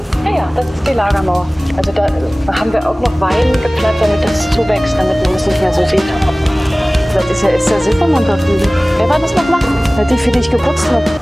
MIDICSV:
0, 0, Header, 1, 5, 480
1, 0, Start_track
1, 0, Tempo, 486224
1, 122, Time_signature, 7, 3, 24, 8
1, 11030, End_track
2, 0, Start_track
2, 0, Title_t, "Lead electric guitar"
2, 0, Program_c, 0, 29
2, 3267, Note_on_c, 0, 70, 70
2, 3741, Note_off_c, 0, 70, 0
2, 3745, Note_on_c, 0, 73, 70
2, 3965, Note_off_c, 0, 73, 0
2, 3985, Note_on_c, 0, 75, 78
2, 4345, Note_off_c, 0, 75, 0
2, 4349, Note_on_c, 0, 77, 71
2, 4714, Note_off_c, 0, 77, 0
2, 4718, Note_on_c, 0, 75, 70
2, 5191, Note_off_c, 0, 75, 0
2, 5203, Note_on_c, 0, 75, 80
2, 5922, Note_on_c, 0, 67, 74
2, 5932, Note_off_c, 0, 75, 0
2, 6590, Note_off_c, 0, 67, 0
2, 6643, Note_on_c, 0, 75, 88
2, 7076, Note_off_c, 0, 75, 0
2, 7126, Note_on_c, 0, 73, 83
2, 7335, Note_off_c, 0, 73, 0
2, 7362, Note_on_c, 0, 72, 84
2, 7684, Note_off_c, 0, 72, 0
2, 7713, Note_on_c, 0, 70, 75
2, 8066, Note_off_c, 0, 70, 0
2, 8070, Note_on_c, 0, 73, 69
2, 8552, Note_off_c, 0, 73, 0
2, 8556, Note_on_c, 0, 72, 91
2, 9026, Note_off_c, 0, 72, 0
2, 9030, Note_on_c, 0, 73, 80
2, 9266, Note_off_c, 0, 73, 0
2, 9270, Note_on_c, 0, 77, 89
2, 9982, Note_on_c, 0, 70, 78
2, 9998, Note_off_c, 0, 77, 0
2, 10459, Note_off_c, 0, 70, 0
2, 10463, Note_on_c, 0, 73, 88
2, 10700, Note_off_c, 0, 73, 0
2, 10709, Note_on_c, 0, 75, 98
2, 11030, Note_off_c, 0, 75, 0
2, 11030, End_track
3, 0, Start_track
3, 0, Title_t, "Marimba"
3, 0, Program_c, 1, 12
3, 124, Note_on_c, 1, 63, 70
3, 432, Note_off_c, 1, 63, 0
3, 610, Note_on_c, 1, 67, 57
3, 917, Note_off_c, 1, 67, 0
3, 1086, Note_on_c, 1, 63, 63
3, 1396, Note_off_c, 1, 63, 0
3, 1573, Note_on_c, 1, 61, 64
3, 1727, Note_off_c, 1, 61, 0
3, 1808, Note_on_c, 1, 63, 62
3, 1963, Note_off_c, 1, 63, 0
3, 2045, Note_on_c, 1, 63, 68
3, 2202, Note_off_c, 1, 63, 0
3, 2291, Note_on_c, 1, 61, 56
3, 2446, Note_off_c, 1, 61, 0
3, 2532, Note_on_c, 1, 63, 69
3, 2687, Note_off_c, 1, 63, 0
3, 2777, Note_on_c, 1, 65, 67
3, 2931, Note_off_c, 1, 65, 0
3, 3018, Note_on_c, 1, 63, 64
3, 3325, Note_off_c, 1, 63, 0
3, 3494, Note_on_c, 1, 67, 78
3, 3649, Note_off_c, 1, 67, 0
3, 3741, Note_on_c, 1, 65, 66
3, 3894, Note_off_c, 1, 65, 0
3, 3977, Note_on_c, 1, 63, 61
3, 4131, Note_off_c, 1, 63, 0
3, 4215, Note_on_c, 1, 63, 78
3, 4523, Note_off_c, 1, 63, 0
3, 4699, Note_on_c, 1, 61, 69
3, 4853, Note_off_c, 1, 61, 0
3, 4941, Note_on_c, 1, 63, 66
3, 5094, Note_off_c, 1, 63, 0
3, 5182, Note_on_c, 1, 63, 72
3, 5334, Note_off_c, 1, 63, 0
3, 5422, Note_on_c, 1, 67, 60
3, 5728, Note_off_c, 1, 67, 0
3, 5901, Note_on_c, 1, 63, 81
3, 6207, Note_off_c, 1, 63, 0
3, 6377, Note_on_c, 1, 63, 68
3, 6683, Note_off_c, 1, 63, 0
3, 6851, Note_on_c, 1, 67, 73
3, 7006, Note_off_c, 1, 67, 0
3, 7092, Note_on_c, 1, 65, 73
3, 7246, Note_off_c, 1, 65, 0
3, 7327, Note_on_c, 1, 63, 66
3, 7483, Note_off_c, 1, 63, 0
3, 7573, Note_on_c, 1, 63, 78
3, 7879, Note_off_c, 1, 63, 0
3, 8046, Note_on_c, 1, 61, 77
3, 8202, Note_off_c, 1, 61, 0
3, 8284, Note_on_c, 1, 63, 68
3, 8440, Note_off_c, 1, 63, 0
3, 8524, Note_on_c, 1, 63, 76
3, 8680, Note_off_c, 1, 63, 0
3, 8767, Note_on_c, 1, 65, 69
3, 9074, Note_off_c, 1, 65, 0
3, 9242, Note_on_c, 1, 61, 87
3, 9550, Note_off_c, 1, 61, 0
3, 9722, Note_on_c, 1, 61, 67
3, 10030, Note_off_c, 1, 61, 0
3, 10203, Note_on_c, 1, 67, 74
3, 10357, Note_off_c, 1, 67, 0
3, 10444, Note_on_c, 1, 65, 64
3, 10597, Note_off_c, 1, 65, 0
3, 10685, Note_on_c, 1, 63, 62
3, 10837, Note_off_c, 1, 63, 0
3, 10919, Note_on_c, 1, 63, 79
3, 11030, Note_off_c, 1, 63, 0
3, 11030, End_track
4, 0, Start_track
4, 0, Title_t, "Fingered electric bass"
4, 0, Program_c, 2, 33
4, 128, Note_on_c, 2, 39, 67
4, 1052, Note_off_c, 2, 39, 0
4, 1087, Note_on_c, 2, 39, 83
4, 1772, Note_off_c, 2, 39, 0
4, 1812, Note_on_c, 2, 39, 72
4, 2032, Note_off_c, 2, 39, 0
4, 2055, Note_on_c, 2, 39, 73
4, 2302, Note_off_c, 2, 39, 0
4, 2302, Note_on_c, 2, 36, 70
4, 2981, Note_off_c, 2, 36, 0
4, 3016, Note_on_c, 2, 39, 72
4, 3235, Note_off_c, 2, 39, 0
4, 3264, Note_on_c, 2, 39, 88
4, 3480, Note_off_c, 2, 39, 0
4, 3499, Note_on_c, 2, 39, 77
4, 4420, Note_off_c, 2, 39, 0
4, 4464, Note_on_c, 2, 34, 83
4, 5142, Note_off_c, 2, 34, 0
4, 5183, Note_on_c, 2, 34, 79
4, 5621, Note_off_c, 2, 34, 0
4, 5661, Note_on_c, 2, 39, 62
4, 5878, Note_off_c, 2, 39, 0
4, 6140, Note_on_c, 2, 39, 82
4, 6357, Note_off_c, 2, 39, 0
4, 6382, Note_on_c, 2, 36, 79
4, 6819, Note_off_c, 2, 36, 0
4, 6859, Note_on_c, 2, 34, 83
4, 7776, Note_off_c, 2, 34, 0
4, 7814, Note_on_c, 2, 41, 85
4, 8493, Note_off_c, 2, 41, 0
4, 8533, Note_on_c, 2, 41, 79
4, 8971, Note_off_c, 2, 41, 0
4, 9012, Note_on_c, 2, 34, 72
4, 9229, Note_off_c, 2, 34, 0
4, 9488, Note_on_c, 2, 34, 76
4, 9706, Note_off_c, 2, 34, 0
4, 9726, Note_on_c, 2, 37, 71
4, 10166, Note_off_c, 2, 37, 0
4, 10206, Note_on_c, 2, 39, 84
4, 11030, Note_off_c, 2, 39, 0
4, 11030, End_track
5, 0, Start_track
5, 0, Title_t, "Drums"
5, 126, Note_on_c, 9, 36, 72
5, 127, Note_on_c, 9, 42, 67
5, 224, Note_off_c, 9, 36, 0
5, 225, Note_off_c, 9, 42, 0
5, 366, Note_on_c, 9, 42, 43
5, 465, Note_off_c, 9, 42, 0
5, 608, Note_on_c, 9, 42, 53
5, 706, Note_off_c, 9, 42, 0
5, 849, Note_on_c, 9, 37, 87
5, 849, Note_on_c, 9, 42, 54
5, 947, Note_off_c, 9, 37, 0
5, 947, Note_off_c, 9, 42, 0
5, 1089, Note_on_c, 9, 42, 48
5, 1090, Note_on_c, 9, 36, 63
5, 1188, Note_off_c, 9, 42, 0
5, 1189, Note_off_c, 9, 36, 0
5, 1332, Note_on_c, 9, 42, 72
5, 1430, Note_off_c, 9, 42, 0
5, 1575, Note_on_c, 9, 42, 53
5, 1674, Note_off_c, 9, 42, 0
5, 1813, Note_on_c, 9, 36, 94
5, 1813, Note_on_c, 9, 42, 64
5, 1912, Note_off_c, 9, 36, 0
5, 1912, Note_off_c, 9, 42, 0
5, 2053, Note_on_c, 9, 42, 46
5, 2054, Note_on_c, 9, 36, 54
5, 2152, Note_off_c, 9, 42, 0
5, 2153, Note_off_c, 9, 36, 0
5, 2293, Note_on_c, 9, 42, 50
5, 2392, Note_off_c, 9, 42, 0
5, 2533, Note_on_c, 9, 37, 83
5, 2533, Note_on_c, 9, 42, 63
5, 2632, Note_off_c, 9, 37, 0
5, 2632, Note_off_c, 9, 42, 0
5, 2778, Note_on_c, 9, 42, 51
5, 2876, Note_off_c, 9, 42, 0
5, 3014, Note_on_c, 9, 42, 62
5, 3017, Note_on_c, 9, 36, 85
5, 3113, Note_off_c, 9, 42, 0
5, 3116, Note_off_c, 9, 36, 0
5, 3260, Note_on_c, 9, 38, 41
5, 3359, Note_off_c, 9, 38, 0
5, 3377, Note_on_c, 9, 43, 65
5, 3475, Note_off_c, 9, 43, 0
5, 3495, Note_on_c, 9, 49, 78
5, 3499, Note_on_c, 9, 36, 100
5, 3594, Note_off_c, 9, 49, 0
5, 3598, Note_off_c, 9, 36, 0
5, 3741, Note_on_c, 9, 38, 27
5, 3741, Note_on_c, 9, 42, 55
5, 3840, Note_off_c, 9, 38, 0
5, 3840, Note_off_c, 9, 42, 0
5, 3980, Note_on_c, 9, 38, 30
5, 3980, Note_on_c, 9, 42, 55
5, 4078, Note_off_c, 9, 38, 0
5, 4078, Note_off_c, 9, 42, 0
5, 4218, Note_on_c, 9, 38, 81
5, 4218, Note_on_c, 9, 42, 69
5, 4317, Note_off_c, 9, 38, 0
5, 4317, Note_off_c, 9, 42, 0
5, 4462, Note_on_c, 9, 36, 70
5, 4463, Note_on_c, 9, 42, 54
5, 4561, Note_off_c, 9, 36, 0
5, 4562, Note_off_c, 9, 42, 0
5, 4697, Note_on_c, 9, 42, 68
5, 4796, Note_off_c, 9, 42, 0
5, 4942, Note_on_c, 9, 42, 53
5, 5041, Note_off_c, 9, 42, 0
5, 5181, Note_on_c, 9, 42, 72
5, 5182, Note_on_c, 9, 36, 91
5, 5280, Note_off_c, 9, 42, 0
5, 5281, Note_off_c, 9, 36, 0
5, 5425, Note_on_c, 9, 38, 29
5, 5425, Note_on_c, 9, 42, 51
5, 5524, Note_off_c, 9, 38, 0
5, 5524, Note_off_c, 9, 42, 0
5, 5661, Note_on_c, 9, 42, 56
5, 5759, Note_off_c, 9, 42, 0
5, 5902, Note_on_c, 9, 38, 78
5, 5902, Note_on_c, 9, 42, 66
5, 6000, Note_off_c, 9, 38, 0
5, 6000, Note_off_c, 9, 42, 0
5, 6139, Note_on_c, 9, 42, 46
5, 6141, Note_on_c, 9, 36, 62
5, 6237, Note_off_c, 9, 42, 0
5, 6240, Note_off_c, 9, 36, 0
5, 6379, Note_on_c, 9, 42, 70
5, 6380, Note_on_c, 9, 36, 90
5, 6478, Note_off_c, 9, 42, 0
5, 6479, Note_off_c, 9, 36, 0
5, 6617, Note_on_c, 9, 42, 56
5, 6715, Note_off_c, 9, 42, 0
5, 6852, Note_on_c, 9, 42, 65
5, 6859, Note_on_c, 9, 36, 101
5, 6951, Note_off_c, 9, 42, 0
5, 6957, Note_off_c, 9, 36, 0
5, 7097, Note_on_c, 9, 38, 31
5, 7097, Note_on_c, 9, 42, 49
5, 7196, Note_off_c, 9, 38, 0
5, 7196, Note_off_c, 9, 42, 0
5, 7341, Note_on_c, 9, 42, 51
5, 7440, Note_off_c, 9, 42, 0
5, 7574, Note_on_c, 9, 38, 92
5, 7574, Note_on_c, 9, 42, 68
5, 7673, Note_off_c, 9, 38, 0
5, 7673, Note_off_c, 9, 42, 0
5, 7814, Note_on_c, 9, 42, 52
5, 7816, Note_on_c, 9, 36, 65
5, 7913, Note_off_c, 9, 42, 0
5, 7915, Note_off_c, 9, 36, 0
5, 8051, Note_on_c, 9, 42, 71
5, 8150, Note_off_c, 9, 42, 0
5, 8290, Note_on_c, 9, 42, 58
5, 8389, Note_off_c, 9, 42, 0
5, 8527, Note_on_c, 9, 42, 76
5, 8532, Note_on_c, 9, 36, 106
5, 8626, Note_off_c, 9, 42, 0
5, 8631, Note_off_c, 9, 36, 0
5, 8768, Note_on_c, 9, 42, 53
5, 8867, Note_off_c, 9, 42, 0
5, 9008, Note_on_c, 9, 42, 56
5, 9107, Note_off_c, 9, 42, 0
5, 9250, Note_on_c, 9, 38, 86
5, 9250, Note_on_c, 9, 42, 70
5, 9349, Note_off_c, 9, 38, 0
5, 9349, Note_off_c, 9, 42, 0
5, 9486, Note_on_c, 9, 38, 31
5, 9486, Note_on_c, 9, 42, 62
5, 9488, Note_on_c, 9, 36, 66
5, 9585, Note_off_c, 9, 38, 0
5, 9585, Note_off_c, 9, 42, 0
5, 9587, Note_off_c, 9, 36, 0
5, 9728, Note_on_c, 9, 36, 94
5, 9730, Note_on_c, 9, 42, 71
5, 9827, Note_off_c, 9, 36, 0
5, 9829, Note_off_c, 9, 42, 0
5, 9967, Note_on_c, 9, 42, 53
5, 10065, Note_off_c, 9, 42, 0
5, 10205, Note_on_c, 9, 42, 73
5, 10206, Note_on_c, 9, 36, 93
5, 10304, Note_off_c, 9, 42, 0
5, 10305, Note_off_c, 9, 36, 0
5, 10448, Note_on_c, 9, 42, 49
5, 10547, Note_off_c, 9, 42, 0
5, 10686, Note_on_c, 9, 38, 27
5, 10686, Note_on_c, 9, 42, 52
5, 10785, Note_off_c, 9, 38, 0
5, 10785, Note_off_c, 9, 42, 0
5, 10922, Note_on_c, 9, 38, 97
5, 10922, Note_on_c, 9, 42, 58
5, 11021, Note_off_c, 9, 38, 0
5, 11021, Note_off_c, 9, 42, 0
5, 11030, End_track
0, 0, End_of_file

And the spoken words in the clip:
Ja, ja, das ist die Lagermauer. Also da haben wir auch noch Wein gepflanzt, damit das zuwächst, damit man das nicht mehr so sieht. Vielleicht ist ja Esther Siffermann da drüben. Wer war das nochmal? Die, für die ich geputzt habe.